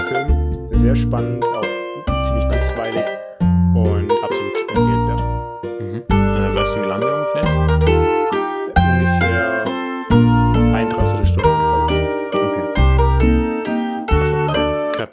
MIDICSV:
0, 0, Header, 1, 5, 480
1, 0, Start_track
1, 0, Key_signature, -2, "major"
1, 0, Tempo, 446097
1, 792, Time_signature, 3, 2, 24, 8
1, 6559, Key_signature, -2, "minor"
1, 16140, End_track
2, 0, Start_track
2, 0, Title_t, "Mandolin"
2, 0, Program_c, 0, 25
2, 71, Note_on_c, 0, 77, 49
2, 143, Note_off_c, 0, 77, 0
2, 156, Note_on_c, 0, 77, 63
2, 232, Note_off_c, 0, 77, 0
2, 1525, Note_on_c, 0, 70, 66
2, 1653, Note_off_c, 0, 70, 0
2, 1658, Note_on_c, 0, 74, 51
2, 1741, Note_off_c, 0, 74, 0
2, 1752, Note_on_c, 0, 72, 76
2, 2226, Note_off_c, 0, 72, 0
2, 2231, Note_on_c, 0, 74, 74
2, 2678, Note_off_c, 0, 74, 0
2, 2718, Note_on_c, 0, 67, 64
2, 2795, Note_off_c, 0, 67, 0
2, 2811, Note_on_c, 0, 67, 46
2, 2880, Note_off_c, 0, 67, 0
2, 2893, Note_on_c, 0, 67, 57
2, 2959, Note_off_c, 0, 67, 0
2, 2971, Note_on_c, 0, 67, 41
2, 3041, Note_off_c, 0, 67, 0
2, 3059, Note_on_c, 0, 67, 53
2, 3124, Note_off_c, 0, 67, 0
2, 3142, Note_on_c, 0, 67, 45
2, 3188, Note_off_c, 0, 67, 0
2, 3201, Note_on_c, 0, 67, 47
2, 3279, Note_off_c, 0, 67, 0
2, 3298, Note_on_c, 0, 67, 44
2, 3371, Note_off_c, 0, 67, 0
2, 4406, Note_on_c, 0, 70, 75
2, 4614, Note_off_c, 0, 70, 0
2, 4643, Note_on_c, 0, 72, 69
2, 4872, Note_off_c, 0, 72, 0
2, 4893, Note_on_c, 0, 69, 77
2, 4947, Note_off_c, 0, 69, 0
2, 5039, Note_on_c, 0, 72, 60
2, 5110, Note_off_c, 0, 72, 0
2, 5119, Note_on_c, 0, 70, 66
2, 6036, Note_off_c, 0, 70, 0
2, 6570, Note_on_c, 0, 69, 76
2, 7060, Note_off_c, 0, 69, 0
2, 7072, Note_on_c, 0, 74, 76
2, 7503, Note_off_c, 0, 74, 0
2, 7549, Note_on_c, 0, 74, 73
2, 7980, Note_off_c, 0, 74, 0
2, 8024, Note_on_c, 0, 72, 74
2, 8247, Note_off_c, 0, 72, 0
2, 8268, Note_on_c, 0, 70, 78
2, 8322, Note_off_c, 0, 70, 0
2, 8401, Note_on_c, 0, 70, 58
2, 8460, Note_off_c, 0, 70, 0
2, 8464, Note_on_c, 0, 69, 86
2, 8913, Note_off_c, 0, 69, 0
2, 8958, Note_on_c, 0, 67, 69
2, 9294, Note_off_c, 0, 67, 0
2, 9427, Note_on_c, 0, 79, 94
2, 9873, Note_off_c, 0, 79, 0
2, 9908, Note_on_c, 0, 77, 99
2, 10354, Note_off_c, 0, 77, 0
2, 10398, Note_on_c, 0, 72, 73
2, 10840, Note_off_c, 0, 72, 0
2, 10880, Note_on_c, 0, 70, 87
2, 11322, Note_off_c, 0, 70, 0
2, 11341, Note_on_c, 0, 69, 69
2, 12038, Note_off_c, 0, 69, 0
2, 12254, Note_on_c, 0, 72, 62
2, 12300, Note_off_c, 0, 72, 0
2, 12304, Note_on_c, 0, 70, 69
2, 12757, Note_off_c, 0, 70, 0
2, 12785, Note_on_c, 0, 74, 78
2, 13236, Note_off_c, 0, 74, 0
2, 13259, Note_on_c, 0, 74, 60
2, 13713, Note_off_c, 0, 74, 0
2, 13722, Note_on_c, 0, 72, 78
2, 13966, Note_off_c, 0, 72, 0
2, 13970, Note_on_c, 0, 70, 60
2, 14198, Note_off_c, 0, 70, 0
2, 14203, Note_on_c, 0, 69, 75
2, 14663, Note_off_c, 0, 69, 0
2, 14688, Note_on_c, 0, 67, 70
2, 15039, Note_off_c, 0, 67, 0
2, 15151, Note_on_c, 0, 69, 81
2, 15548, Note_off_c, 0, 69, 0
2, 15584, Note_on_c, 0, 75, 60
2, 15643, Note_off_c, 0, 75, 0
2, 15648, Note_on_c, 0, 74, 82
2, 16103, Note_off_c, 0, 74, 0
2, 16140, End_track
3, 0, Start_track
3, 0, Title_t, "Accordion"
3, 0, Program_c, 1, 21
3, 6565, Note_on_c, 1, 62, 65
3, 7009, Note_off_c, 1, 62, 0
3, 7049, Note_on_c, 1, 70, 64
3, 7490, Note_off_c, 1, 70, 0
3, 7535, Note_on_c, 1, 70, 59
3, 7973, Note_off_c, 1, 70, 0
3, 8025, Note_on_c, 1, 67, 65
3, 8247, Note_off_c, 1, 67, 0
3, 8263, Note_on_c, 1, 67, 63
3, 8330, Note_off_c, 1, 67, 0
3, 8393, Note_on_c, 1, 67, 51
3, 8464, Note_off_c, 1, 67, 0
3, 8485, Note_on_c, 1, 65, 64
3, 8925, Note_off_c, 1, 65, 0
3, 8962, Note_on_c, 1, 63, 66
3, 9297, Note_off_c, 1, 63, 0
3, 9444, Note_on_c, 1, 72, 85
3, 9882, Note_off_c, 1, 72, 0
3, 9922, Note_on_c, 1, 72, 81
3, 10362, Note_off_c, 1, 72, 0
3, 10413, Note_on_c, 1, 69, 65
3, 10848, Note_off_c, 1, 69, 0
3, 10902, Note_on_c, 1, 65, 70
3, 11333, Note_off_c, 1, 65, 0
3, 11376, Note_on_c, 1, 65, 58
3, 12055, Note_off_c, 1, 65, 0
3, 12237, Note_on_c, 1, 69, 43
3, 12303, Note_on_c, 1, 67, 59
3, 12306, Note_off_c, 1, 69, 0
3, 12756, Note_off_c, 1, 67, 0
3, 12786, Note_on_c, 1, 70, 65
3, 13237, Note_off_c, 1, 70, 0
3, 13253, Note_on_c, 1, 70, 58
3, 13710, Note_off_c, 1, 70, 0
3, 13724, Note_on_c, 1, 67, 64
3, 13957, Note_off_c, 1, 67, 0
3, 13973, Note_on_c, 1, 67, 73
3, 14200, Note_off_c, 1, 67, 0
3, 14201, Note_on_c, 1, 63, 65
3, 14661, Note_off_c, 1, 63, 0
3, 14677, Note_on_c, 1, 63, 60
3, 15034, Note_off_c, 1, 63, 0
3, 15170, Note_on_c, 1, 66, 70
3, 15558, Note_off_c, 1, 66, 0
3, 15612, Note_on_c, 1, 72, 52
3, 15640, Note_on_c, 1, 69, 66
3, 15672, Note_off_c, 1, 72, 0
3, 16099, Note_off_c, 1, 69, 0
3, 16140, End_track
4, 0, Start_track
4, 0, Title_t, "Nylon-string guitar"
4, 0, Program_c, 2, 24
4, 0, Note_on_c, 2, 60, 41
4, 0, Note_on_c, 2, 65, 38
4, 0, Note_on_c, 2, 69, 46
4, 204, Note_off_c, 2, 60, 0
4, 206, Note_off_c, 2, 65, 0
4, 207, Note_off_c, 2, 69, 0
4, 301, Note_on_c, 2, 60, 33
4, 304, Note_on_c, 2, 65, 30
4, 312, Note_on_c, 2, 69, 39
4, 690, Note_off_c, 2, 60, 0
4, 693, Note_off_c, 2, 65, 0
4, 695, Note_off_c, 2, 69, 0
4, 790, Note_on_c, 2, 58, 55
4, 1257, Note_off_c, 2, 58, 0
4, 1262, Note_on_c, 2, 65, 46
4, 1270, Note_on_c, 2, 70, 39
4, 1270, Note_on_c, 2, 74, 49
4, 1651, Note_off_c, 2, 65, 0
4, 1653, Note_off_c, 2, 70, 0
4, 1655, Note_off_c, 2, 74, 0
4, 1742, Note_on_c, 2, 65, 42
4, 1748, Note_on_c, 2, 70, 34
4, 1753, Note_on_c, 2, 74, 43
4, 2130, Note_off_c, 2, 65, 0
4, 2134, Note_off_c, 2, 70, 0
4, 2136, Note_off_c, 2, 74, 0
4, 2227, Note_on_c, 2, 60, 56
4, 2695, Note_off_c, 2, 60, 0
4, 2696, Note_on_c, 2, 72, 42
4, 2703, Note_on_c, 2, 74, 39
4, 2706, Note_on_c, 2, 75, 51
4, 3086, Note_off_c, 2, 72, 0
4, 3091, Note_off_c, 2, 74, 0
4, 3092, Note_off_c, 2, 75, 0
4, 3179, Note_on_c, 2, 72, 39
4, 3184, Note_on_c, 2, 74, 38
4, 3191, Note_on_c, 2, 75, 47
4, 3568, Note_off_c, 2, 72, 0
4, 3571, Note_off_c, 2, 74, 0
4, 3575, Note_off_c, 2, 75, 0
4, 3662, Note_on_c, 2, 53, 59
4, 4130, Note_off_c, 2, 53, 0
4, 4139, Note_on_c, 2, 65, 48
4, 4143, Note_on_c, 2, 67, 40
4, 4149, Note_on_c, 2, 69, 44
4, 4527, Note_off_c, 2, 65, 0
4, 4529, Note_off_c, 2, 67, 0
4, 4531, Note_off_c, 2, 69, 0
4, 4624, Note_on_c, 2, 65, 37
4, 4630, Note_on_c, 2, 67, 38
4, 4633, Note_on_c, 2, 69, 45
4, 5010, Note_off_c, 2, 65, 0
4, 5014, Note_off_c, 2, 67, 0
4, 5014, Note_off_c, 2, 69, 0
4, 5100, Note_on_c, 2, 58, 61
4, 5571, Note_off_c, 2, 58, 0
4, 5575, Note_on_c, 2, 65, 37
4, 5582, Note_on_c, 2, 70, 38
4, 5586, Note_on_c, 2, 74, 44
4, 5968, Note_off_c, 2, 65, 0
4, 5973, Note_off_c, 2, 70, 0
4, 5974, Note_off_c, 2, 74, 0
4, 6058, Note_on_c, 2, 65, 40
4, 6060, Note_on_c, 2, 70, 34
4, 6071, Note_on_c, 2, 74, 42
4, 6453, Note_off_c, 2, 65, 0
4, 6453, Note_off_c, 2, 70, 0
4, 6460, Note_off_c, 2, 74, 0
4, 6559, Note_on_c, 2, 55, 62
4, 7025, Note_off_c, 2, 55, 0
4, 7031, Note_on_c, 2, 67, 47
4, 7042, Note_on_c, 2, 70, 53
4, 7418, Note_off_c, 2, 67, 0
4, 7424, Note_off_c, 2, 70, 0
4, 7508, Note_on_c, 2, 67, 40
4, 7514, Note_on_c, 2, 70, 48
4, 7895, Note_off_c, 2, 67, 0
4, 7899, Note_off_c, 2, 70, 0
4, 7988, Note_on_c, 2, 51, 62
4, 8456, Note_off_c, 2, 51, 0
4, 8467, Note_on_c, 2, 63, 44
4, 8473, Note_on_c, 2, 65, 42
4, 8480, Note_on_c, 2, 67, 54
4, 8852, Note_off_c, 2, 63, 0
4, 8856, Note_off_c, 2, 65, 0
4, 8860, Note_off_c, 2, 67, 0
4, 8946, Note_on_c, 2, 63, 45
4, 8950, Note_on_c, 2, 65, 36
4, 8955, Note_on_c, 2, 67, 48
4, 9330, Note_off_c, 2, 63, 0
4, 9333, Note_off_c, 2, 65, 0
4, 9336, Note_off_c, 2, 67, 0
4, 9426, Note_on_c, 2, 53, 64
4, 9891, Note_off_c, 2, 53, 0
4, 9903, Note_on_c, 2, 60, 47
4, 9909, Note_on_c, 2, 65, 42
4, 9915, Note_on_c, 2, 69, 57
4, 10289, Note_off_c, 2, 60, 0
4, 10292, Note_off_c, 2, 65, 0
4, 10294, Note_off_c, 2, 69, 0
4, 10380, Note_on_c, 2, 60, 45
4, 10386, Note_on_c, 2, 65, 44
4, 10390, Note_on_c, 2, 69, 51
4, 10768, Note_off_c, 2, 60, 0
4, 10770, Note_off_c, 2, 65, 0
4, 10773, Note_off_c, 2, 69, 0
4, 10866, Note_on_c, 2, 58, 68
4, 11333, Note_off_c, 2, 58, 0
4, 11342, Note_on_c, 2, 69, 49
4, 11347, Note_on_c, 2, 58, 44
4, 11354, Note_on_c, 2, 74, 49
4, 11730, Note_off_c, 2, 69, 0
4, 11733, Note_off_c, 2, 58, 0
4, 11737, Note_off_c, 2, 74, 0
4, 11827, Note_on_c, 2, 69, 46
4, 11836, Note_on_c, 2, 70, 41
4, 11837, Note_on_c, 2, 74, 49
4, 12214, Note_off_c, 2, 69, 0
4, 12219, Note_off_c, 2, 74, 0
4, 12220, Note_off_c, 2, 70, 0
4, 12312, Note_on_c, 2, 51, 61
4, 12780, Note_off_c, 2, 51, 0
4, 12800, Note_on_c, 2, 62, 43
4, 12805, Note_on_c, 2, 63, 44
4, 12809, Note_on_c, 2, 67, 49
4, 13182, Note_off_c, 2, 62, 0
4, 13186, Note_off_c, 2, 63, 0
4, 13186, Note_off_c, 2, 67, 0
4, 13269, Note_on_c, 2, 62, 42
4, 13274, Note_on_c, 2, 63, 39
4, 13280, Note_on_c, 2, 67, 45
4, 13656, Note_off_c, 2, 62, 0
4, 13657, Note_off_c, 2, 63, 0
4, 13662, Note_off_c, 2, 67, 0
4, 13748, Note_on_c, 2, 48, 65
4, 14216, Note_off_c, 2, 48, 0
4, 14225, Note_on_c, 2, 58, 45
4, 14230, Note_on_c, 2, 60, 39
4, 14235, Note_on_c, 2, 63, 50
4, 14611, Note_off_c, 2, 58, 0
4, 14615, Note_off_c, 2, 60, 0
4, 14618, Note_off_c, 2, 63, 0
4, 14705, Note_on_c, 2, 58, 40
4, 14714, Note_on_c, 2, 60, 37
4, 14719, Note_on_c, 2, 63, 48
4, 15091, Note_off_c, 2, 58, 0
4, 15096, Note_off_c, 2, 60, 0
4, 15098, Note_off_c, 2, 63, 0
4, 15198, Note_on_c, 2, 50, 62
4, 15658, Note_off_c, 2, 50, 0
4, 15667, Note_on_c, 2, 57, 48
4, 15669, Note_on_c, 2, 62, 46
4, 15675, Note_on_c, 2, 66, 51
4, 16049, Note_off_c, 2, 62, 0
4, 16052, Note_off_c, 2, 57, 0
4, 16055, Note_off_c, 2, 66, 0
4, 16140, End_track
5, 0, Start_track
5, 0, Title_t, "Upright bass"
5, 0, Program_c, 3, 32
5, 302, Note_on_c, 3, 38, 69
5, 535, Note_off_c, 3, 38, 0
5, 554, Note_on_c, 3, 36, 64
5, 763, Note_off_c, 3, 36, 0
5, 785, Note_on_c, 3, 34, 77
5, 1412, Note_off_c, 3, 34, 0
5, 2236, Note_on_c, 3, 36, 78
5, 2859, Note_off_c, 3, 36, 0
5, 3674, Note_on_c, 3, 41, 86
5, 4295, Note_off_c, 3, 41, 0
5, 5117, Note_on_c, 3, 34, 78
5, 5742, Note_off_c, 3, 34, 0
5, 6558, Note_on_c, 3, 31, 84
5, 7182, Note_off_c, 3, 31, 0
5, 7993, Note_on_c, 3, 39, 108
5, 8615, Note_off_c, 3, 39, 0
5, 9432, Note_on_c, 3, 41, 96
5, 10054, Note_off_c, 3, 41, 0
5, 10872, Note_on_c, 3, 34, 108
5, 11496, Note_off_c, 3, 34, 0
5, 11830, Note_on_c, 3, 43, 76
5, 12060, Note_off_c, 3, 43, 0
5, 12082, Note_on_c, 3, 41, 69
5, 12288, Note_off_c, 3, 41, 0
5, 12306, Note_on_c, 3, 39, 89
5, 12934, Note_off_c, 3, 39, 0
5, 13742, Note_on_c, 3, 36, 97
5, 14369, Note_off_c, 3, 36, 0
5, 15182, Note_on_c, 3, 38, 95
5, 15807, Note_off_c, 3, 38, 0
5, 16140, End_track
0, 0, End_of_file